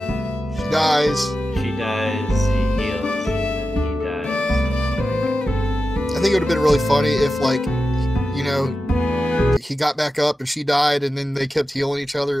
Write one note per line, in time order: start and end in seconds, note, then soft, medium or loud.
0.00 2.30 A3 medium
0.00 1.14 F#4 medium
0.00 1.79 A4 medium
0.00 0.30 E5 medium
0.08 0.53 C2 medium
0.08 0.89 B3 medium
0.58 0.80 G2 medium
0.58 0.89 B4 medium
0.58 1.08 D5 medium
0.83 1.56 C4 medium
1.06 1.50 C2 medium
1.06 1.80 G4 medium
1.06 1.58 B4 medium
1.56 2.22 G2 medium
1.56 2.11 C4 medium
1.56 2.31 A4 medium
1.81 4.16 G4 medium
2.05 4.49 B3 medium
2.29 2.73 G1 medium
2.29 4.24 A3 medium
2.29 2.80 C5 medium
2.77 2.99 D2 medium
2.77 3.26 A4 medium
2.77 3.02 D5 medium
3.03 3.76 D4 medium
3.03 3.26 D5 medium
3.27 3.71 G1 medium
3.27 4.00 A4 medium
3.27 3.78 E5 medium
3.76 4.42 D2 medium
3.76 5.95 D4 medium
4.00 5.47 A4 medium
4.24 6.44 A3 medium
4.24 4.71 D5 medium
4.49 4.93 C2 medium
4.49 5.29 B3 medium
4.74 4.91 D5 medium
4.91 5.01 D5 medium
4.98 5.20 A1 medium
4.98 5.29 B4 medium
4.98 5.42 C5 medium
5.23 7.42 C4 medium
5.41 5.49 B4 soft
5.46 5.91 G1 medium
5.46 6.20 A4 medium
5.46 5.98 A4 medium
5.96 6.62 D2 medium
5.96 8.76 D4 medium
5.96 6.48 B4 medium
6.20 7.17 A4 medium
6.44 6.69 A3 medium
6.44 7.46 C5 medium
6.69 7.13 A1 medium
6.69 8.64 A3 medium
7.18 7.40 E2 medium
7.18 8.39 A4 medium
7.43 8.21 C4 medium
7.43 7.68 B4 medium
7.67 8.11 B1 medium
7.67 9.57 F#4 medium
7.67 8.62 A4 medium
8.15 8.82 F#2 medium
8.15 8.88 B3 medium
8.40 9.44 A4 medium
8.64 9.44 A3 medium
8.89 9.33 E2 medium
8.89 9.57 E3 medium
8.89 9.57 B3 medium
8.89 9.57 D4 medium
8.89 9.57 G#4 medium
9.31 9.57 F#6 medium
9.38 9.57 B1 medium
9.38 9.57 G#4 medium